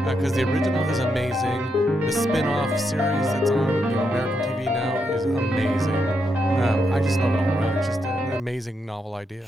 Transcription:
<<
  \new Staff \with { instrumentName = "Grand piano" } { \time 3/4 \key aes \major \tempo 4 = 107 bes'16 r16 c''16 r16 ees''16 r16 des''16 ees''16 r16 g''16 r8 | aes'16 r16 bes'16 r16 ees''16 r16 c''16 ees''16 r16 f''16 r16 ees''16 | aes'16 r16 bes'16 r16 ees''16 r16 c''16 ees''16 r16 f''16 r16 ees''16 | bes'16 r16 c''16 r16 ees''16 r16 des''16 ees''16 r16 g''16 r16 ees''16 |
bes'16 r16 c''16 r16 ees''16 r16 des''16 ees''16 r16 g''16 r16 ees''16 | }
  \new Staff \with { instrumentName = "Clean electric guitar" } { \time 3/4 \key aes \major r8 c''16 g'16 c'16 g'16 bes'16 des'16 r16 c''16 c'16 c''16 | r8 bes'16 g'16 c'16 g'16 aes'16 ees'16 r16 bes'16 c'16 bes'16 | r8 bes'16 g'16 c'16 g'16 aes'16 ees'16 r16 bes'16 c'16 bes'16 | r8 c''16 g'16 c'16 g'16 bes'16 des'16 r16 c''16 c'16 c''16 |
r8 c''16 g'16 c'16 g'16 bes'16 des'16 r16 c''16 c'16 c''16 | }
  \new Staff \with { instrumentName = "Alto flute" } { \time 3/4 \key aes \major des'2~ des'8. r16 | c'2.~ | c'2~ c'8. r16 | des'2.~ |
des'2~ des'8. r16 | }
  \new Staff \with { instrumentName = "Grand piano" } { \clef bass \time 3/4 \key aes \major r16 des16 r16 c'16 r16 ees16 r4 c16 r16 | r16 ees16 r16 bes16 r16 f16 r4 c16 r16 | r16 ees16 r16 bes16 r16 f16 r4 c16 r16 | r16 des16 r16 c'16 r16 ees16 r4 c16 r16 |
r16 des16 r16 c'16 r16 ees16 r4 c16 r16 | }
  \new Staff \with { instrumentName = "Cello" } { \clef bass \time 3/4 \key aes \major g,2. | aes,2.~ | aes,2. | g,2.~ |
g,2. | }
>>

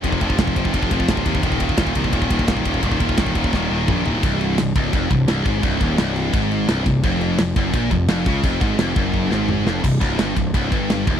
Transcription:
<<
  \new Staff \with { instrumentName = "Distorted electric guitar" } { \clef bass \time 4/4 \key ees \major \tempo 4 = 171 <f, c f>8 <f, c f>8 <f, c f>8 <f, c f>8 <f, c f>8 <f, c f>8 <f, c f>8 <f, c f>8 | <ees, bes, ees>8 <ees, bes, ees>8 <ees, bes, ees>8 <ees, bes, ees>8 <ees, bes, ees>8 <ees, bes, ees>8 <ees, bes, ees>8 <ees, bes, ees>8 | <ees, bes, ees>8 <ees, bes, ees>8 <ees, bes, ees>8 <ees, bes, ees>8 <ees, bes, ees>8 <ees, bes, ees>8 <ees, bes, ees>8 <ees, bes, ees>8 | \key c \minor c,4 c,8 des,8 f,8 c,8 c,8 aes,8 |
c,8 ees,8 c,4 aes,4 c,8 c,8 | f,4 f,8 fis,8 bes,8 f,8 f,8 des8 | f,8 aes,8 f,8 fis,4 aes,4 f,8 | c,8 c,8 g,8 c,8 c,8 g,4 ees,8 | }
  \new Staff \with { instrumentName = "Picked electric bass" } { \clef bass \time 4/4 \key ees \major f,,8 f,,8 f,,8 f,,8 f,,8 f,,8 c,,8 ees,8 | ees,,4 ees,,8 c,8 ees,,8 ees,,8 ees,,8 ees,,8 | ees,,8 ees,,8 ees,,8 ees,,8 ees,,8 ees,,8 bes,,8 d,,8 | \key c \minor c,,4 c,,8 des,,8 f,,8 c,,8 c,,8 aes,,8 |
c,,8 ees,,8 c,,4 aes,,4 c,,8 c,,8 | f,,4 f,,8 fis,,8 bes,,8 f,,8 f,,8 des,8 | f,,8 aes,,8 f,,8 fis,,4 aes,,4 f,,8 | c,,8 c,,8 g,,8 c,,8 c,,8 g,,4 ees,,8 | }
  \new DrumStaff \with { instrumentName = "Drums" } \drummode { \time 4/4 <bd cymr>16 bd16 <bd cymr>16 bd16 <bd cymr sn>16 bd16 <bd cymr>16 bd16 <bd cymr>16 bd16 <bd cymr>16 bd16 <bd cymr sn>16 bd16 <bd cymr>16 bd16 | <bd cymr>16 bd16 <bd cymr>16 bd16 <bd cymr sn>16 bd16 <bd cymr>16 bd16 <bd cymr>16 bd16 <bd cymr>16 bd16 <bd cymr sn>16 bd16 <bd cymr>16 bd16 | <bd cymr>16 bd16 <bd cymr>16 bd16 <bd cymr sn>16 bd16 <bd cymr>16 bd16 <bd sn>4 <bd toml>8 tomfh8 | <cymc bd>8 cymc8 <cymc sn>8 <cymc bd>8 <cymc bd>8 <cymc bd>8 <cymc sn>8 <cymc bd>8 |
<cymc bd>8 <cymc bd>8 <cymc sn>8 cymc8 <cymc bd>8 cymc8 <cymc sn>8 <cymc bd>8 | <cymc bd>8 cymc8 <cymc sn>8 <cymc bd>8 <cymc bd>8 <cymc bd>8 <cymc sn>8 <cymc bd>8 | <cymc bd>8 <cymc bd>8 <cymc sn>8 <cymc bd>8 bd8 sn8 toml8 sn8 | <cymc bd>8 <cymc bd>8 <cymc sn>8 <cymc bd>8 <cymc bd>8 <cymc bd>8 <cymc sn>8 <cymc bd>8 | }
>>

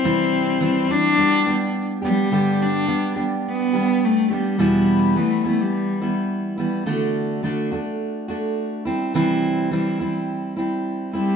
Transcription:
<<
  \new Staff \with { instrumentName = "Steel-string acoustic guitar" } { \time 4/4 \key g \major \tempo 4 = 106 <c e g c' e'>4 <e g c' e'>8 <g c' e'>8 <g b d' g'>8 <g b d' g'>4 <g b d' g'>8 | <g, d g b d' g'>4 <g b d' g'>8 <g b d' g'>4 <g b d' g'>4 <g b d' g'>8 | <e, b, e g b e'>4 <e g b e'>8 <e g b e'>4 <e g b e'>4 <e g b e'>8 | <d a d' fis'>4 <d a d' fis'>8 <a d' fis'>4 <a d' fis'>4 <g c' e'>8 |
<c e g c' e'>4 <e g c' e'>8 <g c' e'>4 <g c' e'>4 <g c' e'>8 | }
  \new Staff \with { instrumentName = "Cello" } { \time 4/4 \key g \major c'4. d'4. r8 g8~ | g8 d'4 r8 b4 a8 g8~ | g4 a8 a16 g4 r4 r16 | r1 |
r2. r8 g8 | }
>>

